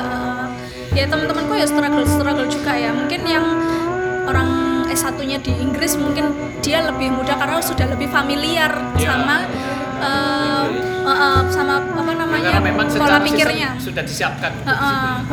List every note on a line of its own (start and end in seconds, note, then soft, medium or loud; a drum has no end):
0.00 11.17 B2 soft
0.00 0.65 B3 medium
0.92 2.59 D4 medium
0.92 frame drum medium
2.06 frame drum medium
2.62 3.16 D4 medium
2.62 frame drum soft
3.19 3.81 E4 medium
3.19 frame drum soft
3.80 4.37 F#4 medium
4.33 5.23 E4 medium
4.33 frame drum medium
5.48 6.60 D4 medium
5.48 frame drum medium
6.06 frame drum soft
6.63 7.82 C4 medium
6.63 frame drum soft
7.78 9.53 B3 medium
7.78 frame drum medium
8.95 frame drum medium
9.53 10.14 C4 medium
9.53 frame drum soft
10.12 10.74 D4 medium
10.12 frame drum medium
10.72 11.94 F#4 medium
11.34 13.48 B2 soft
11.34 frame drum medium
11.93 12.45 E4 medium
12.45 12.54 E4 medium
12.52 13.48 D4 medium
12.52 frame drum medium
13.11 frame drum medium